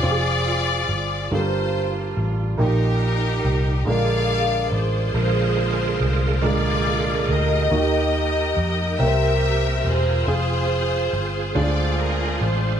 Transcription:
<<
  \new Staff \with { instrumentName = "String section" } { \time 6/8 \key ees \major \tempo 4. = 47 << { d''4. c''4 r8 | bes'4. f''4 c''8~ | c''4. d''4 ees''8~ | ees''4. e''4 c''8~ |
c''4. d''8 bes'8 c''8 | } \\ { <f' aes'>4. f'4. | <ees' g'>4. <aes' d''>4 <f' aes'>8~ | <f' aes'>4. <f' aes'>4 <g' bes'>8~ | <g' bes'>4. <g' bes'>4 <f' aes'>8~ |
<f' aes'>4. <f' aes'>4. | } >> }
  \new Staff \with { instrumentName = "Grand piano" } { \time 6/8 \key ees \major <c' f' g' aes'>4. <g bes d' f' a' bes'>4. | <bes ees' g'>4. <aes bes d' f' bes'>4.~ | <aes bes d' f' bes'>4. <d aes bes f' bes'>4. | <bes ees' ges' g'>4. <bes c' bes' c'' e'' g''>4. |
<c' f' aes'>4. <c' d' f' aes' c'' d''>4. | }
  \new Staff \with { instrumentName = "Grand piano" } { \clef bass \time 6/8 \key ees \major r4. g,4. | bes,4. d4. | r4. bes,4. | ees4. c4. |
r4. d4. | }
  \new Staff \with { instrumentName = "Tonewheel organ" } { \time 6/8 \key ees \major r2. | r2. | <d aes bes f' bes'>2. | <bes ees' g'>4. <bes c' bes' e''>4. |
<c' f' aes'>4. <aes c' d' f' c''>4. | }
  \new Staff \with { instrumentName = "Fingered electric bass" } { \clef bass \time 6/8 \key ees \major f,,4 g,,8 g,,4 a,,8 | bes,,4 c,8 bes,,4 a,,8 | bes,,4 c,4. d,8 | ees,4 f,8 c,4 e,,8 |
f,,4 g,,8 d,4 a,,8 | }
>>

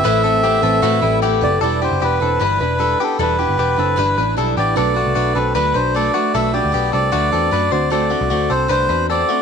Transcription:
<<
  \new Staff \with { instrumentName = "Melodica" } { \time 4/4 \key e \minor \tempo 4 = 153 e''2. r8 d''8 | d''8 c''8 b'4 b'4. a'8 | b'2. r8 d''8 | d''4. b'8 b'8 c''8 d''4 |
e''8 d''4 d''2 d''8 | d''4. c''8 c''4 d''4 | }
  \new Staff \with { instrumentName = "Vibraphone" } { \time 4/4 \key e \minor a'2. a'4 | r1 | r1 | r1 |
r1 | r1 | }
  \new Staff \with { instrumentName = "Reed electric piano" } { \time 4/4 \key e \minor <c' a' b'>2.~ <c' a' b'>8 <c' a' d''>8 | <e' g' d''>1~ | <e' g' d''>2. <e' g' d''>4 | <d' a' b'>1~ |
<d' a' b'>2.~ <d' a' b'>8 <d' fis' c''>8~ | <d' fis' c''>1 | }
  \new Staff \with { instrumentName = "Clean electric guitar" } { \time 4/4 \key e \minor <e' b'>8 <c' a'>8 <b g'>8 <c' a'>8 <a fis'>8 <g e'>8 <b g'>4 | <d' a'>8 <b g'>8 <b g'>8 <c' a'>8 <d' b'>8 <d' b'>8 <d' a'>8 <b g'>8 | <d' a'>8 <b g'>8 <b g'>8 <c' a'>8 <d' b'>8 <d' b'>8 <d' a'>8 <b g'>8 | <d' a'>8 <a fis'>8 <a fis'>8 <c' a'>8 <d' b'>8 <d' b'>8 <d' a'>8 <a fis'>8 |
<d' a'>8 <b g'>8 <b g'>8 <c' a'>8 <a fis'>8 <c' a'>8 <d' b'>8 <fis' c''>8 | <c' a'>8 <a fis'>8 <a fis'>8 <c' a'>8 <d' b'>8 <d' b'>8 <c' a'>8 <a fis'>8 | }
  \new Staff \with { instrumentName = "Steel-string acoustic guitar" } { \time 4/4 \key e \minor <a, e a c' e' b'>8 <a c' e' b'>8 <a c' e' b'>8 <a c' e' b'>8 <a, e a c' e' b'>8 <a c' e' b'>8 <a c' e' b'>8 <a c' e' b'>8 | <e g d' e' b'>8 <d' e' b'>8 <g d' e' b'>8 <d' e' b'>8 <e g d' e' b'>8 <d' e' b'>8 <g d' e' b'>8 <d' e' b'>8 | <e g d' e' b'>8 <d' e' b'>8 <g d' e' b'>8 <d' e' b'>8 <e g d' e' b'>8 <d' e' b'>8 <g d' e' b'>8 <d' e' b'>8 | <b, fis a d' fis' b'>8 <a d' fis' b'>8 <a d' fis' b'>8 <a d' fis' b'>8 <b, fis a d' fis' b'>8 <a d' fis' b'>8 <a d' fis' b'>8 <a d' fis' b'>8 |
<b, fis a d' fis' b'>8 <a d' fis' b'>8 <a d' fis' b'>8 <a d' fis' b'>8 <b, fis a d' fis' b'>8 <a d' fis' b'>8 <a d' fis' b'>8 <c' fis' c''>8 | <d a c' fis' c''>8 <c' fis' c''>8 <a c' fis' c''>8 <c' fis' c''>8 <d a c' fis' c''>8 <c' fis' c''>8 <a c' fis' c''>8 <c' fis' c''>8 | }
  \new Staff \with { instrumentName = "Picked electric bass" } { \clef bass \time 4/4 \key e \minor a,,4. a,,8 a,8 a,,4 fis,,8 | e,,8. fis,,16 e,,8 e,,8 g,,8 e,,4 r8 | e,,8. g,,16 e,,8 fis,,8 g,,8 a,,8 b,,8 a,,8 | b,,8. c,16 b,,8 b,,8 d,8 b,,4 r8 |
b,,8. d,16 b,,8 c,8 d,8 e,8 fis,8 d,8~ | d,8. c,16 d,8 c,8 c,8 e,4 r8 | }
>>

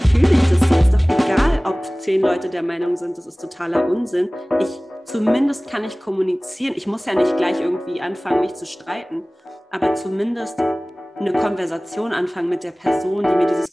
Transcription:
<<
  \new Staff \with { instrumentName = "Grand piano" } { \time 4/4 \key cis \minor \tempo 4 = 158 r4. r16 <e' g' a' d'' fis''>16 r8. <e' g' a' d'' fis''>4~ <e' g' a' d'' fis''>16 | r4. r16 <cis' e' fis' b' dis''>16 r2 | r4. r16 <cis' e' fis' b' dis''>16 r4. r16 <cis' e' fis' b' dis''>16 | r4. r16 <cis' e' fis' b' dis''>16 r2 |
r2 r8. <cis' e' fis' b' dis''>4~ <cis' e' fis' b' dis''>16 | r4. r16 <e' g' a' d'' fis''>16 r2 | r4. r16 <e' g' a' d'' fis''>16 r4. r16 <e' g' a' d'' fis''>16 | r4. r16 <e' g' a' d'' fis''>16 r2 |
r4. r16 <e' g' a' d'' fis''>16 r8. <e' g' a' d'' fis''>4~ <e' g' a' d'' fis''>16 | }
  \new Staff \with { instrumentName = "808-style bass" } { \clef bass \time 4/4 \key cis \minor e,2 b,,8 e,8 r8 e,,8 | r1 | r1 | r1 |
r1 | r1 | r1 | r1 |
r1 | }
  \new DrumStaff \with { instrumentName = "Drums" } \drummode { \time 4/4 <hh bd>16 sn16 <hh sn>16 <hh sn>32 <hh sn>32 <hh sn>16 sn16 <hh sn>16 <hh sn>16 <hh bd>8 hh16 sn16 <hh sn>8 <hh sn>8 | r4 r4 r4 r4 | r4 r4 r4 r4 | r4 r4 r4 r4 |
r4 r4 r4 r4 | r4 r4 r4 r4 | r4 r4 r4 r4 | r4 r4 r4 r4 |
r4 r4 r4 r4 | }
>>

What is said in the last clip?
fühle ich das so. Ist doch egal, ob zehn Leute der Meinung sind, das ist totaler Unsinn. Ich zumindest kann ich kommunizieren. Ich muss ja nicht gleich irgendwie anfangen, mich zu streiten, aber zumindest eine Konversation anfangen mit der Person, die mir dieses